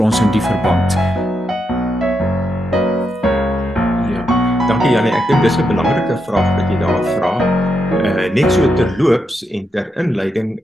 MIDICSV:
0, 0, Header, 1, 2, 480
1, 0, Start_track
1, 0, Key_signature, 5, "major"
1, 0, Tempo, 519931
1, 113, Time_signature, 4, 2, 24, 8
1, 9788, End_track
2, 0, Start_track
2, 0, Title_t, "Grand piano"
2, 0, Program_c, 0, 0
2, 105, Note_on_c, 0, 47, 59
2, 106, Note_on_c, 0, 35, 64
2, 116, Note_on_c, 0, 83, 65
2, 128, Note_on_c, 0, 78, 52
2, 313, Control_c, 0, 64, 127
2, 394, Note_off_c, 0, 78, 0
2, 405, Note_on_c, 0, 80, 76
2, 408, Note_off_c, 0, 83, 0
2, 420, Note_on_c, 0, 76, 58
2, 491, Note_off_c, 0, 47, 0
2, 492, Note_off_c, 0, 35, 0
2, 585, Note_off_c, 0, 76, 0
2, 587, Note_on_c, 0, 42, 66
2, 590, Note_on_c, 0, 30, 65
2, 591, Note_off_c, 0, 80, 0
2, 595, Note_on_c, 0, 78, 71
2, 603, Control_c, 0, 64, 0
2, 606, Note_on_c, 0, 75, 55
2, 872, Note_off_c, 0, 75, 0
2, 887, Note_off_c, 0, 78, 0
2, 889, Note_on_c, 0, 80, 75
2, 903, Note_on_c, 0, 76, 56
2, 972, Note_off_c, 0, 42, 0
2, 973, Note_off_c, 0, 30, 0
2, 1066, Note_on_c, 0, 63, 41
2, 1068, Note_on_c, 0, 59, 41
2, 1071, Note_on_c, 0, 54, 44
2, 1330, Note_off_c, 0, 63, 0
2, 1332, Note_off_c, 0, 59, 0
2, 1334, Note_off_c, 0, 54, 0
2, 1340, Note_off_c, 0, 76, 0
2, 1365, Note_off_c, 0, 80, 0
2, 1374, Note_on_c, 0, 78, 73
2, 1386, Note_on_c, 0, 75, 57
2, 1560, Note_on_c, 0, 35, 60
2, 1562, Note_on_c, 0, 47, 62
2, 1820, Note_off_c, 0, 75, 0
2, 1848, Note_off_c, 0, 78, 0
2, 1855, Note_on_c, 0, 76, 71
2, 1867, Note_on_c, 0, 73, 53
2, 1939, Note_off_c, 0, 35, 0
2, 1939, Note_off_c, 0, 47, 0
2, 2025, Note_on_c, 0, 42, 60
2, 2033, Note_on_c, 0, 30, 58
2, 2211, Control_c, 0, 64, 127
2, 2433, Note_off_c, 0, 42, 0
2, 2438, Note_off_c, 0, 30, 0
2, 2482, Note_off_c, 0, 73, 0
2, 2513, Note_off_c, 0, 76, 0
2, 2514, Note_on_c, 0, 54, 48
2, 2515, Note_on_c, 0, 58, 52
2, 2515, Note_on_c, 0, 61, 56
2, 2519, Control_c, 0, 64, 0
2, 2519, Note_on_c, 0, 75, 87
2, 2526, Note_on_c, 0, 71, 64
2, 2776, Note_off_c, 0, 54, 0
2, 2776, Note_off_c, 0, 61, 0
2, 2777, Note_off_c, 0, 58, 0
2, 2963, Note_off_c, 0, 71, 0
2, 2983, Note_on_c, 0, 37, 70
2, 2983, Note_on_c, 0, 49, 67
2, 2988, Note_on_c, 0, 73, 78
2, 2992, Note_off_c, 0, 75, 0
2, 2993, Note_on_c, 0, 70, 60
2, 3392, Note_off_c, 0, 37, 0
2, 3392, Note_off_c, 0, 49, 0
2, 3466, Note_on_c, 0, 34, 75
2, 3466, Note_on_c, 0, 46, 73
2, 3727, Note_off_c, 0, 70, 0
2, 3761, Note_off_c, 0, 73, 0
2, 3850, Note_off_c, 0, 34, 0
2, 3850, Note_off_c, 0, 46, 0
2, 3950, Note_on_c, 0, 47, 78
2, 3954, Note_on_c, 0, 35, 62
2, 3955, Note_on_c, 0, 85, 89
2, 3974, Note_on_c, 0, 78, 72
2, 4121, Control_c, 0, 64, 127
2, 4235, Note_off_c, 0, 78, 0
2, 4245, Note_off_c, 0, 85, 0
2, 4246, Note_on_c, 0, 83, 78
2, 4252, Note_on_c, 0, 80, 57
2, 4356, Note_off_c, 0, 47, 0
2, 4359, Note_off_c, 0, 35, 0
2, 4419, Note_off_c, 0, 80, 0
2, 4428, Note_on_c, 0, 54, 51
2, 4429, Note_off_c, 0, 83, 0
2, 4432, Note_on_c, 0, 59, 48
2, 4434, Note_on_c, 0, 82, 95
2, 4436, Control_c, 0, 64, 0
2, 4436, Note_on_c, 0, 63, 59
2, 4442, Note_on_c, 0, 78, 67
2, 4691, Note_off_c, 0, 54, 0
2, 4695, Note_off_c, 0, 59, 0
2, 4698, Note_off_c, 0, 63, 0
2, 4708, Note_off_c, 0, 78, 0
2, 4725, Note_off_c, 0, 82, 0
2, 4728, Note_on_c, 0, 83, 86
2, 4741, Note_on_c, 0, 80, 62
2, 4905, Note_off_c, 0, 80, 0
2, 4908, Note_on_c, 0, 28, 73
2, 4908, Note_on_c, 0, 40, 82
2, 4910, Note_off_c, 0, 83, 0
2, 4912, Note_on_c, 0, 82, 92
2, 4923, Note_on_c, 0, 78, 71
2, 5105, Control_c, 0, 64, 127
2, 5316, Note_off_c, 0, 28, 0
2, 5316, Note_off_c, 0, 40, 0
2, 5362, Note_off_c, 0, 78, 0
2, 5388, Note_on_c, 0, 52, 44
2, 5390, Note_off_c, 0, 82, 0
2, 5393, Note_on_c, 0, 59, 45
2, 5394, Control_c, 0, 64, 0
2, 5395, Note_on_c, 0, 80, 91
2, 5398, Note_on_c, 0, 61, 50
2, 5406, Note_on_c, 0, 76, 59
2, 5652, Note_off_c, 0, 52, 0
2, 5656, Note_off_c, 0, 59, 0
2, 5660, Note_off_c, 0, 61, 0
2, 5844, Note_off_c, 0, 76, 0
2, 5867, Note_on_c, 0, 30, 67
2, 5870, Note_on_c, 0, 42, 74
2, 5872, Note_off_c, 0, 80, 0
2, 5876, Note_on_c, 0, 78, 74
2, 5882, Note_on_c, 0, 75, 61
2, 6035, Control_c, 0, 64, 127
2, 6276, Note_off_c, 0, 30, 0
2, 6278, Note_off_c, 0, 42, 0
2, 6323, Note_off_c, 0, 75, 0
2, 6343, Note_on_c, 0, 51, 49
2, 6348, Note_on_c, 0, 59, 47
2, 6350, Note_on_c, 0, 75, 79
2, 6352, Note_on_c, 0, 66, 52
2, 6353, Note_off_c, 0, 78, 0
2, 6360, Control_c, 0, 64, 0
2, 6362, Note_on_c, 0, 71, 65
2, 6505, Note_off_c, 0, 71, 0
2, 6510, Note_off_c, 0, 75, 0
2, 6516, Note_on_c, 0, 76, 66
2, 6527, Note_on_c, 0, 73, 51
2, 6610, Note_off_c, 0, 51, 0
2, 6613, Note_off_c, 0, 59, 0
2, 6615, Note_off_c, 0, 66, 0
2, 6668, Note_off_c, 0, 73, 0
2, 6673, Note_off_c, 0, 76, 0
2, 6675, Note_on_c, 0, 78, 67
2, 6685, Note_on_c, 0, 75, 50
2, 6818, Note_off_c, 0, 75, 0
2, 6823, Note_on_c, 0, 30, 73
2, 6825, Note_on_c, 0, 42, 78
2, 6831, Note_on_c, 0, 75, 83
2, 6832, Note_off_c, 0, 78, 0
2, 6842, Note_on_c, 0, 70, 69
2, 6992, Control_c, 0, 64, 127
2, 7235, Note_off_c, 0, 30, 0
2, 7236, Note_off_c, 0, 42, 0
2, 7283, Note_off_c, 0, 70, 0
2, 7302, Note_on_c, 0, 52, 44
2, 7305, Note_on_c, 0, 58, 40
2, 7306, Note_on_c, 0, 73, 62
2, 7309, Note_on_c, 0, 68, 47
2, 7312, Note_off_c, 0, 75, 0
2, 7323, Control_c, 0, 64, 0
2, 7323, Note_on_c, 0, 70, 40
2, 7569, Note_off_c, 0, 52, 0
2, 7571, Note_off_c, 0, 58, 0
2, 7574, Note_off_c, 0, 68, 0
2, 7764, Note_off_c, 0, 70, 0
2, 7776, Note_on_c, 0, 42, 70
2, 7777, Note_on_c, 0, 35, 87
2, 7780, Note_on_c, 0, 54, 60
2, 7783, Note_on_c, 0, 59, 72
2, 7786, Note_on_c, 0, 66, 73
2, 7787, Note_on_c, 0, 63, 67
2, 7789, Note_off_c, 0, 73, 0
2, 7790, Note_on_c, 0, 75, 52
2, 7940, Control_c, 0, 64, 127
2, 8092, Note_off_c, 0, 42, 0
2, 8093, Note_off_c, 0, 35, 0
2, 8094, Note_off_c, 0, 54, 0
2, 8096, Note_off_c, 0, 59, 0
2, 8097, Note_off_c, 0, 66, 0
2, 8098, Note_off_c, 0, 63, 0
2, 8099, Note_off_c, 0, 75, 0
2, 8145, Control_c, 0, 64, 0
2, 9788, End_track
0, 0, End_of_file